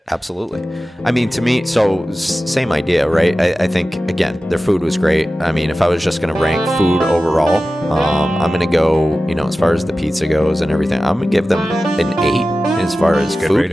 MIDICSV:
0, 0, Header, 1, 3, 480
1, 0, Start_track
1, 0, Key_signature, -1, "major"
1, 0, Tempo, 647249
1, 389, Time_signature, 4, 2, 24, 8
1, 10023, End_track
2, 0, Start_track
2, 0, Title_t, "Sitar"
2, 0, Program_c, 0, 104
2, 4710, Note_on_c, 0, 55, 70
2, 4834, Note_off_c, 0, 55, 0
2, 4837, Note_on_c, 0, 57, 79
2, 4941, Note_off_c, 0, 57, 0
2, 4944, Note_on_c, 0, 60, 80
2, 5171, Note_off_c, 0, 60, 0
2, 5193, Note_on_c, 0, 64, 86
2, 5531, Note_off_c, 0, 64, 0
2, 5534, Note_on_c, 0, 62, 88
2, 5902, Note_on_c, 0, 60, 73
2, 5913, Note_off_c, 0, 62, 0
2, 6356, Note_off_c, 0, 60, 0
2, 8551, Note_on_c, 0, 57, 69
2, 8673, Note_off_c, 0, 57, 0
2, 8677, Note_on_c, 0, 58, 74
2, 8781, Note_off_c, 0, 58, 0
2, 8784, Note_on_c, 0, 62, 87
2, 9026, Note_off_c, 0, 62, 0
2, 9029, Note_on_c, 0, 65, 90
2, 9373, Note_off_c, 0, 65, 0
2, 9376, Note_on_c, 0, 64, 90
2, 9716, Note_off_c, 0, 64, 0
2, 9740, Note_on_c, 0, 62, 75
2, 10023, Note_off_c, 0, 62, 0
2, 10023, End_track
3, 0, Start_track
3, 0, Title_t, "Nylon-string guitar"
3, 0, Program_c, 1, 24
3, 385, Note_on_c, 1, 41, 53
3, 387, Note_on_c, 1, 52, 43
3, 388, Note_on_c, 1, 57, 43
3, 391, Note_on_c, 1, 60, 53
3, 612, Note_off_c, 1, 52, 0
3, 614, Note_off_c, 1, 57, 0
3, 616, Note_off_c, 1, 60, 0
3, 731, Note_on_c, 1, 52, 46
3, 734, Note_on_c, 1, 57, 51
3, 740, Note_on_c, 1, 60, 54
3, 844, Note_off_c, 1, 41, 0
3, 870, Note_on_c, 1, 48, 56
3, 943, Note_off_c, 1, 52, 0
3, 945, Note_off_c, 1, 57, 0
3, 946, Note_off_c, 1, 60, 0
3, 992, Note_on_c, 1, 52, 51
3, 996, Note_on_c, 1, 57, 45
3, 999, Note_on_c, 1, 60, 58
3, 1314, Note_off_c, 1, 52, 0
3, 1315, Note_off_c, 1, 57, 0
3, 1317, Note_off_c, 1, 60, 0
3, 1327, Note_off_c, 1, 48, 0
3, 1350, Note_on_c, 1, 41, 55
3, 1351, Note_on_c, 1, 52, 45
3, 1353, Note_on_c, 1, 57, 42
3, 1358, Note_on_c, 1, 60, 47
3, 1673, Note_off_c, 1, 52, 0
3, 1674, Note_off_c, 1, 57, 0
3, 1677, Note_off_c, 1, 60, 0
3, 1694, Note_on_c, 1, 52, 56
3, 1697, Note_on_c, 1, 57, 53
3, 1701, Note_on_c, 1, 60, 56
3, 1808, Note_off_c, 1, 41, 0
3, 1835, Note_on_c, 1, 48, 57
3, 1905, Note_off_c, 1, 52, 0
3, 1906, Note_off_c, 1, 57, 0
3, 1908, Note_off_c, 1, 60, 0
3, 1957, Note_on_c, 1, 52, 52
3, 1961, Note_on_c, 1, 57, 52
3, 1964, Note_on_c, 1, 60, 56
3, 2276, Note_off_c, 1, 52, 0
3, 2279, Note_off_c, 1, 57, 0
3, 2280, Note_off_c, 1, 60, 0
3, 2290, Note_off_c, 1, 48, 0
3, 2314, Note_on_c, 1, 54, 47
3, 2315, Note_on_c, 1, 44, 59
3, 2316, Note_on_c, 1, 58, 51
3, 2321, Note_on_c, 1, 60, 49
3, 2538, Note_off_c, 1, 54, 0
3, 2540, Note_off_c, 1, 58, 0
3, 2541, Note_off_c, 1, 60, 0
3, 2656, Note_on_c, 1, 54, 53
3, 2658, Note_on_c, 1, 58, 50
3, 2664, Note_on_c, 1, 60, 61
3, 2770, Note_off_c, 1, 44, 0
3, 2788, Note_on_c, 1, 51, 59
3, 2866, Note_off_c, 1, 54, 0
3, 2868, Note_off_c, 1, 58, 0
3, 2869, Note_off_c, 1, 60, 0
3, 2914, Note_on_c, 1, 54, 51
3, 2918, Note_on_c, 1, 58, 52
3, 2920, Note_on_c, 1, 60, 61
3, 3235, Note_off_c, 1, 54, 0
3, 3237, Note_off_c, 1, 58, 0
3, 3238, Note_off_c, 1, 60, 0
3, 3247, Note_off_c, 1, 51, 0
3, 3273, Note_on_c, 1, 44, 59
3, 3273, Note_on_c, 1, 54, 44
3, 3276, Note_on_c, 1, 58, 50
3, 3278, Note_on_c, 1, 60, 52
3, 3594, Note_off_c, 1, 54, 0
3, 3596, Note_off_c, 1, 58, 0
3, 3597, Note_off_c, 1, 60, 0
3, 3616, Note_on_c, 1, 54, 59
3, 3620, Note_on_c, 1, 58, 56
3, 3623, Note_on_c, 1, 60, 60
3, 3729, Note_off_c, 1, 44, 0
3, 3755, Note_on_c, 1, 51, 61
3, 3826, Note_off_c, 1, 54, 0
3, 3828, Note_off_c, 1, 58, 0
3, 3830, Note_off_c, 1, 60, 0
3, 3880, Note_on_c, 1, 54, 50
3, 3883, Note_on_c, 1, 58, 54
3, 3886, Note_on_c, 1, 60, 58
3, 4078, Note_off_c, 1, 54, 0
3, 4080, Note_off_c, 1, 58, 0
3, 4081, Note_off_c, 1, 60, 0
3, 4099, Note_on_c, 1, 52, 59
3, 4102, Note_on_c, 1, 57, 58
3, 4106, Note_on_c, 1, 60, 62
3, 4210, Note_off_c, 1, 51, 0
3, 4237, Note_on_c, 1, 41, 61
3, 4456, Note_off_c, 1, 52, 0
3, 4462, Note_off_c, 1, 57, 0
3, 4464, Note_off_c, 1, 60, 0
3, 4465, Note_on_c, 1, 52, 50
3, 4470, Note_on_c, 1, 57, 51
3, 4474, Note_on_c, 1, 60, 59
3, 4691, Note_off_c, 1, 41, 0
3, 4694, Note_off_c, 1, 52, 0
3, 4697, Note_off_c, 1, 57, 0
3, 4698, Note_off_c, 1, 60, 0
3, 4714, Note_on_c, 1, 48, 59
3, 4838, Note_on_c, 1, 52, 55
3, 4841, Note_on_c, 1, 57, 57
3, 4846, Note_on_c, 1, 60, 58
3, 5037, Note_off_c, 1, 52, 0
3, 5039, Note_off_c, 1, 57, 0
3, 5039, Note_off_c, 1, 60, 0
3, 5054, Note_on_c, 1, 52, 54
3, 5060, Note_on_c, 1, 57, 57
3, 5062, Note_on_c, 1, 60, 63
3, 5145, Note_off_c, 1, 52, 0
3, 5146, Note_off_c, 1, 57, 0
3, 5148, Note_off_c, 1, 60, 0
3, 5169, Note_off_c, 1, 48, 0
3, 5194, Note_on_c, 1, 41, 61
3, 5195, Note_on_c, 1, 52, 48
3, 5198, Note_on_c, 1, 57, 48
3, 5202, Note_on_c, 1, 60, 58
3, 5334, Note_off_c, 1, 52, 0
3, 5335, Note_off_c, 1, 57, 0
3, 5338, Note_off_c, 1, 60, 0
3, 5423, Note_on_c, 1, 52, 49
3, 5428, Note_on_c, 1, 57, 52
3, 5430, Note_on_c, 1, 60, 52
3, 5649, Note_off_c, 1, 41, 0
3, 5653, Note_off_c, 1, 52, 0
3, 5654, Note_off_c, 1, 57, 0
3, 5656, Note_off_c, 1, 60, 0
3, 5668, Note_on_c, 1, 48, 61
3, 5796, Note_on_c, 1, 52, 56
3, 5800, Note_on_c, 1, 57, 53
3, 5801, Note_on_c, 1, 60, 55
3, 5995, Note_off_c, 1, 52, 0
3, 5996, Note_off_c, 1, 57, 0
3, 5997, Note_off_c, 1, 60, 0
3, 6013, Note_on_c, 1, 54, 55
3, 6019, Note_on_c, 1, 58, 59
3, 6019, Note_on_c, 1, 60, 64
3, 6125, Note_off_c, 1, 48, 0
3, 6153, Note_on_c, 1, 44, 61
3, 6343, Note_off_c, 1, 54, 0
3, 6345, Note_off_c, 1, 58, 0
3, 6346, Note_off_c, 1, 60, 0
3, 6383, Note_on_c, 1, 54, 57
3, 6388, Note_on_c, 1, 58, 57
3, 6391, Note_on_c, 1, 60, 60
3, 6607, Note_off_c, 1, 44, 0
3, 6612, Note_off_c, 1, 54, 0
3, 6613, Note_off_c, 1, 58, 0
3, 6615, Note_off_c, 1, 60, 0
3, 6629, Note_on_c, 1, 51, 64
3, 6756, Note_on_c, 1, 54, 53
3, 6762, Note_on_c, 1, 58, 55
3, 6764, Note_on_c, 1, 60, 58
3, 6955, Note_off_c, 1, 54, 0
3, 6956, Note_off_c, 1, 58, 0
3, 6958, Note_off_c, 1, 60, 0
3, 6972, Note_on_c, 1, 54, 51
3, 6979, Note_on_c, 1, 58, 57
3, 6981, Note_on_c, 1, 60, 61
3, 7063, Note_off_c, 1, 54, 0
3, 7065, Note_off_c, 1, 58, 0
3, 7067, Note_off_c, 1, 60, 0
3, 7085, Note_off_c, 1, 51, 0
3, 7104, Note_on_c, 1, 44, 57
3, 7107, Note_on_c, 1, 54, 46
3, 7108, Note_on_c, 1, 58, 54
3, 7112, Note_on_c, 1, 60, 56
3, 7308, Note_off_c, 1, 54, 0
3, 7310, Note_off_c, 1, 58, 0
3, 7312, Note_off_c, 1, 60, 0
3, 7340, Note_on_c, 1, 54, 46
3, 7343, Note_on_c, 1, 58, 47
3, 7347, Note_on_c, 1, 60, 53
3, 7563, Note_off_c, 1, 44, 0
3, 7586, Note_on_c, 1, 51, 63
3, 7666, Note_off_c, 1, 54, 0
3, 7667, Note_off_c, 1, 58, 0
3, 7669, Note_off_c, 1, 60, 0
3, 7712, Note_on_c, 1, 54, 53
3, 7717, Note_on_c, 1, 58, 58
3, 7718, Note_on_c, 1, 60, 58
3, 7912, Note_off_c, 1, 54, 0
3, 7913, Note_off_c, 1, 58, 0
3, 7914, Note_off_c, 1, 60, 0
3, 7930, Note_on_c, 1, 55, 60
3, 7933, Note_on_c, 1, 60, 60
3, 7936, Note_on_c, 1, 62, 63
3, 8043, Note_off_c, 1, 51, 0
3, 8065, Note_on_c, 1, 46, 62
3, 8260, Note_off_c, 1, 55, 0
3, 8262, Note_off_c, 1, 60, 0
3, 8264, Note_off_c, 1, 62, 0
3, 8295, Note_on_c, 1, 55, 54
3, 8302, Note_on_c, 1, 60, 51
3, 8303, Note_on_c, 1, 62, 59
3, 8522, Note_off_c, 1, 46, 0
3, 8549, Note_on_c, 1, 53, 64
3, 8623, Note_off_c, 1, 55, 0
3, 8625, Note_off_c, 1, 60, 0
3, 8627, Note_off_c, 1, 62, 0
3, 8678, Note_on_c, 1, 55, 59
3, 8684, Note_on_c, 1, 60, 56
3, 8684, Note_on_c, 1, 62, 61
3, 8875, Note_off_c, 1, 55, 0
3, 8876, Note_off_c, 1, 60, 0
3, 8877, Note_off_c, 1, 62, 0
3, 8894, Note_on_c, 1, 55, 55
3, 8898, Note_on_c, 1, 60, 53
3, 8903, Note_on_c, 1, 62, 66
3, 8982, Note_off_c, 1, 55, 0
3, 8984, Note_off_c, 1, 60, 0
3, 8986, Note_off_c, 1, 62, 0
3, 9004, Note_off_c, 1, 53, 0
3, 9031, Note_on_c, 1, 46, 61
3, 9033, Note_on_c, 1, 55, 50
3, 9036, Note_on_c, 1, 60, 52
3, 9038, Note_on_c, 1, 62, 52
3, 9231, Note_off_c, 1, 55, 0
3, 9232, Note_off_c, 1, 60, 0
3, 9234, Note_off_c, 1, 62, 0
3, 9263, Note_on_c, 1, 55, 52
3, 9267, Note_on_c, 1, 60, 49
3, 9269, Note_on_c, 1, 62, 58
3, 9485, Note_off_c, 1, 46, 0
3, 9509, Note_on_c, 1, 53, 61
3, 9587, Note_off_c, 1, 55, 0
3, 9588, Note_off_c, 1, 60, 0
3, 9589, Note_off_c, 1, 62, 0
3, 9630, Note_on_c, 1, 55, 59
3, 9636, Note_on_c, 1, 60, 58
3, 9636, Note_on_c, 1, 62, 54
3, 9831, Note_off_c, 1, 55, 0
3, 9832, Note_off_c, 1, 60, 0
3, 9833, Note_off_c, 1, 62, 0
3, 9847, Note_on_c, 1, 58, 61
3, 9852, Note_on_c, 1, 62, 64
3, 9856, Note_on_c, 1, 67, 66
3, 9964, Note_off_c, 1, 53, 0
3, 9986, Note_on_c, 1, 52, 66
3, 10023, Note_off_c, 1, 52, 0
3, 10023, Note_off_c, 1, 58, 0
3, 10023, Note_off_c, 1, 62, 0
3, 10023, Note_off_c, 1, 67, 0
3, 10023, End_track
0, 0, End_of_file